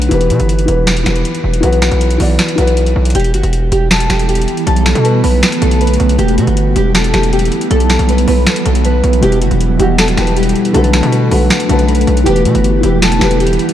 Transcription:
Already playing: D3 A3 F#4 B4
0.02 closed hi-hat
0.09 E1 E3 B3 G4, closed hi-hat
0.13 B4
0.21 closed hi-hat
0.30 B2, closed hi-hat
0.40 G1, closed hi-hat
0.49 closed hi-hat
0.59 closed hi-hat
0.66 E1 E3 B3 G4, closed hi-hat
0.70 B4
0.87 finger snap, snare, closed hi-hat
0.97 closed hi-hat
1.04 E1 E3 B3 G4, finger snap, snare, closed hi-hat
1.08 B4
1.16 closed hi-hat
1.25 closed hi-hat
1.35 closed hi-hat
1.44 E1
1.54 closed hi-hat
1.61 B1 E3 B3 F#4, closed hi-hat
1.65 B4
1.73 closed hi-hat
1.82 finger snap, snare, closed hi-hat
1.91 B1, closed hi-hat
2.01 closed hi-hat
2.10 closed hi-hat
2.18 B1 E3 B3 F#4, open hi-hat
2.22 D5
2.39 finger snap, snare, closed hi-hat
2.48 closed hi-hat
2.56 B1 E3 B3 F#4, closed hi-hat
2.60 B4
2.67 closed hi-hat
2.77 closed hi-hat
2.86 closed hi-hat
2.96 B1
3.05 closed hi-hat
3.10 closed hi-hat
3.15 E1 E3 G3 B3 E4 G4, closed hi-hat
3.20 closed hi-hat
3.24 closed hi-hat
3.34 F#1 F#4, closed hi-hat
3.43 E1, closed hi-hat
3.53 closed hi-hat
3.72 E1 G4, closed hi-hat
3.91 A4, finger snap, snare, closed hi-hat
4.00 closed hi-hat
4.10 E1 G4, finger snap, snare, closed hi-hat
4.19 closed hi-hat
4.29 G4, closed hi-hat
4.35 closed hi-hat
4.42 closed hi-hat
4.48 closed hi-hat
4.57 closed hi-hat
4.66 B1 D3 A3 F#4 A4, closed hi-hat
4.76 closed hi-hat
4.86 finger snap, snare, closed hi-hat
4.95 B2, closed hi-hat
5.04 B4, closed hi-hat
5.24 B1 B4, open hi-hat
5.43 finger snap, snare, closed hi-hat
5.52 closed hi-hat
5.62 B1 A4, closed hi-hat
5.71 closed hi-hat
5.81 B4, closed hi-hat
5.87 closed hi-hat
5.93 closed hi-hat
6.00 B1, closed hi-hat
6.09 closed hi-hat
6.18 E1 E3 G3 E4 G4, closed hi-hat
6.28 closed hi-hat
6.38 B2 F#4, closed hi-hat
6.47 G1, closed hi-hat
6.57 closed hi-hat
6.76 E1 G4, closed hi-hat
6.95 A4, finger snap, snare, closed hi-hat
7.04 closed hi-hat
7.14 E1 G4, finger snap, snare, closed hi-hat
7.23 closed hi-hat
7.33 G4, closed hi-hat
7.39 closed hi-hat
7.45 closed hi-hat
7.52 closed hi-hat
7.61 closed hi-hat
7.71 B1 E3 F#3 F#4 A4, closed hi-hat
7.80 closed hi-hat
7.90 finger snap, snare, closed hi-hat
7.99 B1, closed hi-hat
8.09 B4, closed hi-hat
8.18 closed hi-hat
8.28 B1 B4, open hi-hat
8.47 finger snap, snare, closed hi-hat
8.56 closed hi-hat
8.65 B1 A4, closed hi-hat
8.75 closed hi-hat
8.85 B4, closed hi-hat
9.04 B1, closed hi-hat
9.13 closed hi-hat
9.20 E1 B2 G3 E4 G4, closed hi-hat
9.25 B4
9.32 closed hi-hat
9.42 F#1 F#4, closed hi-hat
9.51 E1, closed hi-hat
9.61 closed hi-hat
9.77 E1 B2 G3 E4 G4, closed hi-hat
9.82 F#4
9.98 A4, finger snap, snare, closed hi-hat
10.08 closed hi-hat
10.15 E1 B2 G3 E4 G4, finger snap, snare, closed hi-hat
10.20 B4
10.27 closed hi-hat
10.36 G4, closed hi-hat
10.43 closed hi-hat
10.49 closed hi-hat
10.56 closed hi-hat
10.65 closed hi-hat
10.72 B1 D3 A3 F#4 A4, closed hi-hat
10.77 B4
10.84 closed hi-hat
10.93 finger snap, snare, closed hi-hat
11.03 B2, closed hi-hat
11.12 B4, closed hi-hat
11.29 B1 D3 A3 F#4 B4, open hi-hat
11.34 B4
11.50 finger snap, snare, closed hi-hat
11.60 closed hi-hat
11.67 B1 D3 A3 F#4 A4, closed hi-hat
11.72 B4
11.79 closed hi-hat
11.88 B4, closed hi-hat
11.95 closed hi-hat
12.01 closed hi-hat
12.07 B1, closed hi-hat
12.17 closed hi-hat
12.24 E1 E3 G3 B3 E4 G4, closed hi-hat
12.29 B4
12.36 closed hi-hat
12.45 B2 F#4, closed hi-hat
12.55 G1, closed hi-hat
12.64 closed hi-hat
12.81 E1 E3 B3 G4, closed hi-hat
12.86 B4
13.02 A4, finger snap, snare, closed hi-hat
13.12 closed hi-hat
13.19 E1 E3 B3 G4, finger snap, snare, closed hi-hat
13.23 B4
13.31 closed hi-hat
13.40 G4, closed hi-hat
13.47 closed hi-hat
13.53 closed hi-hat
13.59 closed hi-hat
13.69 closed hi-hat

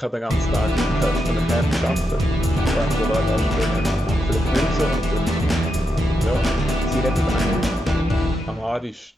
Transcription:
0.30 E1 E3 G4 E5 D6, kick, ride, shaker
0.54 kick, ride, shaker
0.67 B3 D4 E4 G4, shaker
0.78 B3 D4 E4 G4, snare, clap, ride, shaker
0.91 D3
1.01 B3 D4 E4 G4, ride, shaker
1.15 snare, shaker
1.25 E1 E3, ride, shaker
1.39 shaker
1.49 E2 A3, snare, ride, shaker
1.62 D3, kick, shaker
1.73 E3, snare, clap, ride, shaker
1.86 shaker
1.96 D1, ride, shaker
2.09 shaker
2.20 E3, kick, ride, shaker
2.43 kick, ride, shaker
2.56 B3 D4 E4 G4, kick, shaker
2.67 B3 D4 E4 G4, snare, clap, ride, shaker
2.80 D3, snare
2.91 B3 D4 E4 G4, snare, ride, shaker
3.04 ride, shaker
3.14 G1 E3, ride, shaker
3.27 ride, shaker
3.38 A3, kick, ride, shaker
3.51 D3, snare, shaker
3.61 E3, clap, ride, shaker
3.75 shaker
3.85 B3 D4 E4 G4, snare, ride, shaker
3.98 shaker
4.09 E1 E3, kick, ride, shaker
4.32 kick, ride, shaker
4.45 B3 D4 E4 G4, shaker
4.56 B3 D4 E4 G4, snare, clap, ride, shaker
4.69 D3
4.79 B3 D4 E4 G4, ride, shaker
4.93 snare, shaker
5.03 E1 E3, ride, shaker
5.16 shaker
5.26 E2 A3, snare, ride, shaker
5.40 D3, kick, shaker
5.50 E3, snare, clap, ride, shaker
5.63 shaker
5.74 D1, ride, shaker
5.87 shaker
5.97 E3, kick, ride, shaker
6.21 kick, ride, shaker
6.34 B3 D4 E4 G4, kick, shaker
6.45 B3 D4 E4 G4, snare, clap, ride, shaker
6.58 D3, snare
6.68 B3 D4 E4 G4, snare, ride, shaker
6.81 ride, shaker
6.92 G1 E3, ride, shaker
7.05 ride, shaker
7.16 E3, kick, ride, shaker
7.29 F#1 A3, snare, shaker
7.39 G3, clap, ride, shaker
7.53 shaker
7.63 A1 B3 D4 E4 G4, snare, ride, shaker
7.77 shaker
7.86 E1 E3 B3 D4 E4 G4 G5, kick, snare
8.10 E1 E3 B3 D4 E4 G4, kick, crash

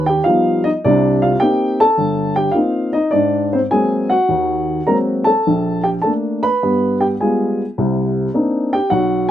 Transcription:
Already playing: D#2
0.06 G4 G5
0.24 F3 G3 B3 D#4 F4 F5
0.64 D#4 D#5
0.84 C2 C3 D4 D5
1.22 F4 F5
1.40 A#3 C4 D#4 G4 G5
1.80 A4 A5
1.98 G1
2.36 G4 G5
2.52 A#3 F4 F5
2.56 C4 D#4
2.93 D#4 D#5
3.11 G#2 D4 D5
3.53 C4 C5
3.71 F#3 G#3 A#3 C4 G#4 G#5
4.10 F#4 F#5
4.29 D#2 D#3
4.87 F#3 G#3 A#3 C4 A#4 A#5
5.24 A4 A5
5.47 A#1
5.84 G4 G5
6.02 A3 A#3 D4 A4 A5
6.43 B4 B5
6.63 G2 B3
7.01 G4 G5
7.20 G3 G#3 B3 F4 G#4 G#5
7.78 C2 C3
8.34 A#3 C4 D4 D#4
8.73 G4 G5
8.90 B1 F#4 F#5

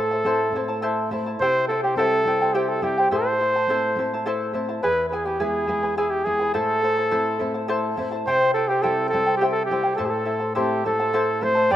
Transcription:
Already playing: A2 E4 A4 C5 E5
0.11 E4 C5 A5
0.24 A3 C4 E4 A4 C5 E5 A5
0.52 A3 C4 E4 E5
0.56 C5 A5
0.68 E4 C5 A5
0.82 E4 A4 C5 E5 A5
1.11 A3 C4 E4 C5 E5 A5
1.26 E4 C5 A5
1.40 C3 E4 G4 C5 E5 G5
1.68 E4 A4 C5 E5 G5
1.83 E4 G4 C5 G5
1.95 G3 C4 E4 G4 A4 C5 E5 G5
2.25 G3 C4 E4 C5 E5 G5
2.41 E4 C5 G5
2.54 E4 G4 C5 E5 G5
2.69 A4
2.82 G3 C4 E4 G4 C5 E5 G5
2.98 E4 C5 G5
3.11 A2 E4 A4 C5 E5 A5
3.40 E4 C5 E5 A5
3.56 E4 C5 A5
3.67 A3 C4 E4 A4 C5 E5 A5
3.95 A3 C4 E4 C5 E5 A5
4.14 E4 C5 A5
4.26 E4 A4 C5 E5 A5
4.53 A3 C4 E4 C5 E5 A5
4.69 E4 C5 A5
4.83 E2 E4 G#4 B4 E5 G#5
5.09 E4 G#4 B4 E5
5.13 G#5
5.25 E4 G4 B4 G#5
5.40 G#3 B3 E4 G#4 B4 E5 G#5
5.67 G#3 B3 E4 B4 E5 G#5
5.83 E4 B4 G#5
5.97 E4 G#4 B4 E5 G#5
6.10 G4
6.25 G#3 B3 E4 G#4 B4 E5 G#5
6.39 E4 B4 G#5
6.54 A2 E4 A4 C5 E5 A5
6.82 E4 C5 E5 A5
6.97 E4 C5 A5
7.11 A3 C4 E4 A4 C5 E5 A5
7.39 A3 C4 E4 C5 E5 A5
7.54 E4 C5 A5
7.68 E4 A4 C5 E5 A5
7.97 A3 C4 E4 C5 E5 A5
8.11 E4 C5 A5
8.27 C3 E4 G4 C5 E5 G5
8.54 E4 A4 C5 E5 G5
8.68 E4 G4 C5 G5
8.82 G3 C4 E4 G4 A4 C5 E5 G5
9.09 A4 E5
9.13 G3 C4 E4 C5 G5
9.26 E4 C5 G5
9.37 G4
9.41 E4 G4 C5 E5 G5
9.52 A4
9.66 G4
9.70 G3 C4 E4 C5 E5 G5
9.83 E4 C5 G5
9.96 E4 A4 C5 E5 A5
10.00 A2
10.05 G4
10.10 A4
10.25 E4 C5 E5 A5
10.40 E4 C5 A5
10.55 A3 C4 E4 G4 A4 C5 E5 A5
10.85 A3 C4 E4 A4 C5 E5 A5
10.99 E4 C5 A5
11.13 E4 A4 C5 E5 A5
11.41 A3 C4 E4 C5 E5 A5
11.55 E4 C5 A5
11.71 G2 G4 B4 D5 G5 B5

